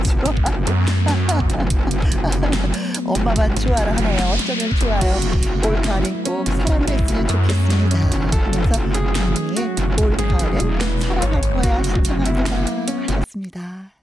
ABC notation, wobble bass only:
X:1
M:4/4
L:1/8
Q:"Swing 16ths" 1/4=145
K:F#m
V:1 name="Wobble bass" clef=bass
F,,, z F,,, z4 F,,, | F,,,2 F,,,3 z2 F,,,- | F,,, z F,,, F,,, z4 | F,,,2 F,,,3 z2 F,,,- |
F,,, z F,,, z4 F,,, | F,,,2 F,,,3 z2 F,,,- | F,,, z F,,, E,,,3 z2 | F,,,2 F,,,3 z2 F,,, |]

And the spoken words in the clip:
좋아하고 엄마만 좋아라 하네요. 어쩌면 좋아요. 올 가을엔 꼭 사랑을 했으면 좋겠습니다. 하면서 박미의 올 가을엔 사랑할 거야 신청합니다. 하셨습니다.